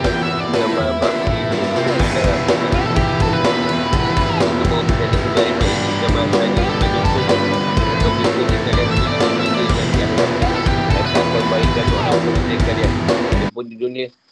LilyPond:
<<
  \new Staff \with { instrumentName = "Lead electric guitar" } { \time 4/4 \key e \minor \tempo 4 = 124 \tuplet 3/2 { g''8 e''8 d''8 b'8 e'4~ } e'2 | r4. g'16 a'16 g'8 a'16 b'16 b'4~ | b'4 r2. | r4. g'16 a'16 g'8 a'16 b'16 b'4~ |
b'4 r4 \tuplet 3/2 { d''8 e''8 d''8 d''8 e''8 d''8 } | r4. g'16 a'16 g'8 a'16 b'16 b'4~ | b'4 r2. | }
  \new Staff \with { instrumentName = "Transistor combo organ" } { \time 4/4 \key e \minor <g' b' e''>1 | <g' b' e''>1~ | <g' b' e''>2.~ <g' b' e''>8 <g' b' d''>8~ | <g' b' d''>1 |
<c' e' a'>1 | <e' g' b'>1~ | <e' g' b'>2.~ <e' g' b'>8 <d' g' b'>8 | }
  \new Staff \with { instrumentName = "Distorted electric guitar" } { \clef bass \time 4/4 \key e \minor <e, e>4 <a, a>8 e,8 <d d'>8 <a, a>8 <g, g>8 <c c'>8 | <e, b, e>8 <e, b, e>8 <e, b, e>8 <e, b, e>8 <e, b, e>8 <e, b, e>8 <e, b, e>8 <e, b, e>8 | <e, b, e>8 <e, b, e>8 <e, b, e>8 <e, b, e>8 <e, b, e>8 <e, b, e>8 <e, b, e>8 <g, d g>8 | <g, d g>8 <g, d g>8 <g, d g>8 <g, d g>8 <g, d g>8 <g, d g>8 <g, d g>8 <g, d g>8 |
<a, e a>8 <a, e a>8 <a, e a>8 <a, e a>8 <a, e a>8 <a, e a>8 <a, e a>8 <a, e a>8 | <e, b, e>8 <e, b, e>8 <e, b, e>8 <e, b, e>8 <e, b, e>8 <e, b, e>8 <e, b, e>8 <e, b, e>8 | <e, b, e>8 <e, b, e>8 <e, b, e>8 <e, b, e>8 <e, b, e>8 <e, b, e>8 <e, b, e>8 <g, d g>8 | }
  \new DrumStaff \with { instrumentName = "Drums" } \drummode { \time 4/4 <hho bd sn>4 <hho sn>4 <hho sn>8 bd8 sn16 sn16 sn16 sn16 | <cymc bd>8 <bd cymr>8 <cymr sn>8 <bd cymr>8 <bd cymr>8 <bd cymr>8 <cymr sn>8 cymr8 | <bd cymr>8 <bd cymr>8 <cymr sn>8 <bd cymr>8 <bd cymr>8 <bd cymr>8 <cymr sn>8 <cymc bd>8 | r8 <bd cymr>8 <cymr sn>8 <bd cymr>8 <bd cymr>8 <bd cymr>8 <cymr sn>8 cymr8 |
<bd cymr>8 <bd cymr>8 <cymr sn>8 <bd cymr>8 <bd cymr>8 <bd cymr>8 <cymr sn>8 cymr8 | <cymc bd>8 <bd cymr>8 <cymr sn>8 <bd cymr>8 <bd cymr>8 <bd cymr>8 <cymr sn>8 cymr8 | <bd cymr>8 <bd cymr>8 <cymr sn>8 <bd cymr>8 <bd cymr>8 <bd cymr>8 <cymr sn>8 <bd cymr>8 | }
>>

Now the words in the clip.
innama baqiyukum ala anfusikum. Iaitu bahawa bencana kezaliman ini dan bahasanya serta dosanya akan menimpa di kalian sendiri di dunia dan di akhirat. Dan tak akan baikkan seorang pun selain kalian. Adapun di dunia,